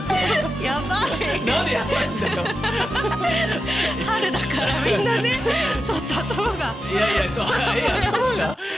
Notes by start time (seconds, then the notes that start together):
Already playing: A#3 D5
0.04 G1 G2 D3 F3 G3 A#3
0.08 D4
0.40 G1 A#3 D5
0.54 C#5
0.75 G1 G2 D3 G3 G4
1.12 G1 G2 D3 F3 A#3 D4 C#5
1.23 C5
1.45 G1 G2 D3 F3 G3
1.83 G1 D3 G3 A#3
2.18 F2 G2 D3 G3 D4
2.55 G1 G4 D5
2.89 C2 C3 D#3 G3 A#3 D#4 D#5
2.93 C4
3.24 A#3 A#4
3.28 C2
3.61 C2 C3 G3 G4 C5
3.65 C4
3.95 C3 G3 A#3 C4 D#4
4.32 C2 C3 D#3 G3 C4
4.67 C2 G3 A#3 C4
5.03 C3 G3 C4
5.39 C2 G4 D#5
5.73 C#2 C#3 F3 G#3 C#4 F4, kick, closed hi-hat
5.77 C#5
6.10 C#2 G#3 C5, closed hi-hat
6.27 closed hi-hat
6.46 C#2 C#3 G#3 C#4 G#4, kick, snare, closed hi-hat
6.80 C#2 C#3 G#3 F4 D#5, closed hi-hat
6.99 closed hi-hat
7.16 C#2 C#3 F3 G#3 C#4 F5, kick, closed hi-hat
7.52 C#2 G#3 C#4, closed hi-hat
7.87 A#2 C#3 G#3 C#4, kick, snare, closed hi-hat
8.23 D2 G#4 C5, closed hi-hat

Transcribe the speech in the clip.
やばい。なんでやばいんだよ。春だからみんなねちょっと頭が。いやいやそうえ頭が？